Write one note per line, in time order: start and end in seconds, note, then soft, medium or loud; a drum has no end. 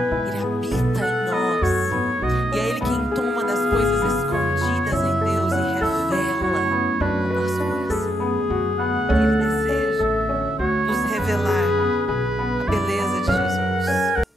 0.00 0.71 G#3 medium
0.00 0.67 E4 medium
0.00 0.42 B4 loud
0.00 0.70 B4 medium
0.00 0.37 G#5 medium
0.11 0.57 G#2 medium
0.11 0.29 E4 medium
0.41 0.59 B3 medium
0.41 0.75 G#4 medium
0.71 0.95 B1 medium
0.71 2.80 A3 medium
0.71 0.89 B3 medium
0.71 4.88 B3 medium
0.71 2.80 D#4 medium
0.71 2.55 A4 medium
0.71 frame drum medium
1.02 1.19 A4 medium
1.02 1.34 F#5 loud
1.32 1.49 B3 medium
1.32 1.64 D#5 medium
1.62 2.08 F#2 medium
1.62 1.79 F#4 medium
1.62 2.25 C#5 medium
1.92 2.09 B3 medium
1.92 frame drum medium
2.22 2.68 B1 medium
2.22 2.39 F#4 medium
2.22 2.67 D#5 medium
2.52 2.69 C#4 medium
2.69 2.75 D#5 medium
2.81 3.05 C#2 medium
2.81 4.90 C#3 medium
2.81 2.99 B3 medium
2.81 4.91 F4 medium
2.81 4.57 G#4 loud
2.81 4.29 F5 medium
2.81 frame drum medium
3.11 3.29 G#4 medium
3.42 3.59 B3 medium
3.72 4.17 G#1 medium
3.72 3.89 G#4 medium
4.02 4.19 B3 medium
4.02 frame drum medium
4.32 4.78 F2 medium
4.32 4.49 F4 medium
4.32 4.88 C#5 medium
4.61 4.79 B3 medium
4.61 4.89 F4 medium
4.90 5.60 F#2 medium
4.90 6.99 F#3 medium
4.90 9.07 A3 medium
4.90 5.09 C#4 medium
4.90 6.99 C#4 medium
4.90 6.96 E4 medium
4.90 5.54 E5 medium
5.21 5.39 A4 medium
5.51 5.69 C#4 medium
5.51 5.84 F#5 medium
5.81 6.27 E2 medium
5.81 5.99 A4 medium
5.81 6.13 E5 medium
6.11 6.28 C#4 medium
6.11 6.41 C#5 medium
6.41 6.87 F#2 medium
6.41 6.59 F#4 medium
6.41 7.03 C#5 medium
6.71 6.89 B3 medium
7.00 7.69 F#2 loud
7.00 11.15 D3 medium
7.00 9.08 B3 medium
7.00 7.18 D4 medium
7.00 7.92 F#4 medium
7.00 8.21 B4 medium
7.31 7.48 B4 medium
7.60 7.78 D4 medium
7.90 8.36 F#2 medium
7.90 9.12 G#4 loud
7.90 8.07 A4 medium
8.20 8.37 B3 medium
8.50 8.96 F#2 medium
8.50 8.68 F#4 medium
8.79 8.97 B3 medium
8.79 9.65 F#5 loud
9.09 9.78 D2 loud
9.09 9.27 C#4 medium
9.09 11.17 C#4 medium
9.09 11.17 F#4 medium
9.09 10.92 A4 loud
9.40 9.57 A4 medium
9.69 9.87 C#4 medium
9.99 10.45 A1 medium
9.99 10.17 A4 medium
9.99 10.55 E5 medium
10.29 10.47 C#4 medium
10.59 11.05 D2 medium
10.59 10.77 F#4 medium
10.59 11.20 C#5 medium
10.89 11.06 B3 medium
11.18 11.87 F#2 medium
11.18 14.23 F#3 medium
11.18 11.37 B3 medium
11.18 13.26 D4 medium
11.18 12.94 G#4 loud
11.18 13.26 G#4 medium
11.18 12.06 B4 medium
11.18 13.26 B4 medium
11.48 11.66 G#4 medium
11.79 11.96 B3 medium
12.07 12.54 B1 medium
12.07 12.26 G#4 medium
12.07 12.69 B4 medium
12.39 12.56 B3 medium
12.68 13.13 F#2 medium
12.68 12.86 E4 medium
12.68 13.28 D5 medium
12.99 13.16 B3 medium
13.27 13.96 F#2 medium
13.27 13.45 C#4 medium
13.27 14.23 E4 medium
13.27 14.23 A#4 loud
13.27 14.23 A#4 medium
13.27 13.89 F#5 loud
13.27 frame drum medium
13.58 13.75 A#4 medium
13.87 14.05 C#4 medium
13.87 14.17 G#5 medium
14.16 14.23 C#2 medium
14.16 14.23 A#4 medium
14.16 14.23 F#5 medium